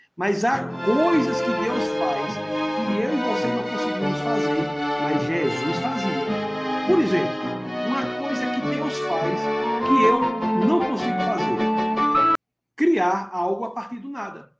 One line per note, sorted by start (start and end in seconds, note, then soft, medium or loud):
0.52 1.02 F1 soft
0.52 1.02 F2 soft
0.52 1.08 F2 medium
0.52 1.72 F2 soft
0.72 1.72 C3 soft
0.72 1.31 F4 soft
0.72 1.30 C5 soft
0.72 1.30 A5 soft
0.93 1.50 A4 soft
1.12 1.61 F1 medium
1.12 1.61 F2 soft
1.12 1.72 F5 soft
1.31 1.70 F4 soft
1.31 1.69 C5 soft
1.31 2.47 C5 soft
1.31 1.70 A5 soft
1.51 1.72 A4 soft
1.70 2.19 G#1 medium
1.70 2.19 G#2 soft
1.70 2.89 G#2 soft
1.70 1.89 D#4 soft
1.70 1.89 C5 soft
1.70 1.88 G#5 soft
1.89 2.89 D#3 soft
1.89 2.47 D#4 soft
1.89 2.46 C5 soft
1.89 2.47 G#5 soft
2.09 2.67 G#4 soft
2.28 2.77 G#1 medium
2.28 2.77 G#2 medium
2.28 3.44 D#5 soft
2.48 2.86 D#4 soft
2.48 2.86 C5 soft
2.48 2.88 C5 soft
2.48 2.86 G#5 soft
2.68 2.89 G#4 soft
2.87 3.35 B1 medium
2.87 3.35 B2 medium
2.87 4.03 B2 medium
3.06 5.18 F#3 soft
3.06 3.62 D#4 soft
3.06 3.62 B4 soft
3.06 3.63 F#5 soft
3.26 3.82 F#4 soft
3.44 3.93 B1 medium
3.44 3.92 B2 medium
3.44 4.03 D#5 soft
3.63 4.01 D#4 soft
3.63 4.03 B4 soft
3.63 4.01 B4 soft
3.63 4.00 F#5 soft
3.83 4.39 F#4 soft
4.01 4.50 D2 medium
4.01 4.49 D3 medium
4.01 5.18 D3 medium
4.01 4.19 D4 soft
4.01 4.20 A4 soft
4.01 4.19 F#5 soft
4.20 6.32 A3 soft
4.20 4.76 D4 soft
4.20 4.76 A4 soft
4.20 4.76 F#5 soft
4.40 4.96 F#4 soft
4.59 5.07 D2 medium
4.59 5.07 D3 medium
4.59 5.18 D5 soft
4.77 5.15 D4 soft
4.77 5.15 A4 soft
4.77 5.91 A4 soft
4.77 5.15 F#5 soft
4.97 5.18 F#4 soft
5.16 5.64 F1 medium
5.16 5.63 F2 medium
5.16 6.32 F2 medium
5.35 6.32 C3 soft
5.35 5.91 C4 soft
5.35 5.91 A4 soft
5.35 5.91 F5 soft
5.55 6.10 F4 soft
5.72 6.20 F1 medium
5.72 6.20 F2 medium
5.72 6.86 C5 soft
5.92 6.29 C4 soft
5.92 6.31 A4 soft
5.92 6.29 A4 soft
5.92 6.29 F5 soft
6.11 6.32 F4 soft
6.29 6.77 G#1 medium
6.29 6.77 G#2 medium
6.29 7.46 G#2 medium
6.29 6.47 C4 soft
6.29 6.48 G#4 soft
6.29 6.48 D#5 soft
6.48 7.46 D#3 soft
6.48 7.04 C4 soft
6.48 7.05 G#4 soft
6.48 7.05 D#5 soft
6.69 7.24 D#4 soft
6.86 7.35 G#1 medium
6.86 7.35 G#2 medium
6.86 7.46 C5 soft
7.05 7.43 C4 soft
7.05 7.46 G#4 soft
7.05 7.44 G#4 soft
7.05 7.44 D#5 soft
7.25 7.83 D#4 soft
7.44 7.93 B1 medium
7.44 7.93 B2 medium
7.44 8.65 B2 medium
7.63 9.85 F#3 soft
7.63 8.21 B3 soft
7.63 8.20 F#4 soft
7.63 8.21 D#5 soft
7.84 8.41 D#4 soft
8.02 8.52 B1 medium
8.02 8.53 B2 medium
8.02 8.65 B4 soft
8.21 8.62 B3 soft
8.21 8.60 F#4 soft
8.21 9.03 F#4 soft
8.21 8.62 D#5 soft
8.43 8.65 D#4 soft
8.62 9.13 D2 soft
8.62 9.13 D3 medium
8.62 9.85 D3 soft
8.62 8.80 A3 soft
8.62 8.81 F#4 soft
8.62 8.81 D5 soft
8.81 9.41 A3 soft
8.81 12.18 A3 soft
8.81 9.41 F#4 soft
8.81 9.42 D5 soft
9.04 9.62 F#4 soft
9.22 9.73 D2 soft
9.22 9.73 D3 soft
9.22 9.60 A3 soft
9.22 9.85 D5 soft
9.22 9.60 A5 medium
9.42 9.80 A3 soft
9.42 9.82 F#4 soft
9.42 10.20 A4 soft
9.42 9.82 D5 soft
9.62 9.82 A#3 soft
9.62 9.85 F#4 soft
9.62 9.81 A#5 medium
9.82 9.90 F2 medium
9.82 11.02 F3 medium
9.82 9.90 A3 soft
9.82 10.22 C4 medium
9.82 9.90 F4 soft
9.82 9.90 C5 soft
9.82 10.20 C6 medium
10.02 10.10 F2 soft
10.02 10.10 A3 soft
10.02 10.10 F4 soft
10.02 10.10 C5 soft
10.21 10.29 F2 soft
10.21 10.29 A3 soft
10.21 10.42 A#3 medium
10.21 10.30 F4 soft
10.21 11.37 A4 soft
10.21 10.30 C5 soft
10.21 10.27 A#5 medium
10.40 10.49 F2 soft
10.40 10.49 A3 soft
10.40 10.80 A3 medium
10.40 10.79 C4 soft
10.40 10.50 F4 soft
10.40 10.48 C5 soft
10.40 10.79 A5 medium
10.61 10.69 F2 soft
10.61 10.69 A3 soft
10.61 10.94 D4 soft
10.61 10.69 F4 soft
10.61 10.69 C5 soft
10.79 10.88 F2 soft
10.79 11.00 G3 medium
10.79 10.88 A3 soft
10.79 11.02 C4 soft
10.79 10.89 F4 soft
10.79 10.89 C5 soft
10.79 10.85 G5 medium
10.99 11.08 D2 soft
10.99 11.38 F#3 medium
10.99 12.18 F#3 medium
10.99 11.07 A3 medium
10.99 11.07 F#4 soft
10.99 11.08 D5 soft
10.99 11.40 F#5 medium
11.18 11.27 D2 soft
11.18 11.27 A3 soft
11.18 11.56 D4 soft
11.18 11.26 F#4 soft
11.18 11.28 D5 soft
11.37 11.47 D2 soft
11.37 11.46 A3 soft
11.37 11.57 A3 medium
11.37 11.45 F#4 soft
11.37 12.35 A4 soft
11.37 11.47 D5 soft
11.37 11.58 A5 medium
11.57 11.66 D2 soft
11.57 11.96 A3 medium
11.57 11.67 A3 soft
11.57 11.95 D4 soft
11.57 11.65 F#4 soft
11.57 11.66 D5 soft
11.57 11.96 A5 medium
11.77 11.86 D2 soft
11.77 11.85 A3 soft
11.77 12.10 D#4 soft
11.77 11.85 F#4 soft
11.77 11.85 D5 soft
11.96 12.04 D2 soft
11.96 12.04 A3 soft
11.96 12.04 D4 medium
11.96 12.17 D4 soft
11.96 12.05 F#4 soft
11.96 12.05 D5 soft
11.96 12.16 D6 medium
12.15 12.25 A1 medium
12.15 12.35 A2 medium
12.15 12.24 A3 medium
12.15 12.23 C#4 medium
12.15 12.35 E4 medium
12.15 12.25 C#5 medium
12.15 12.35 E6 medium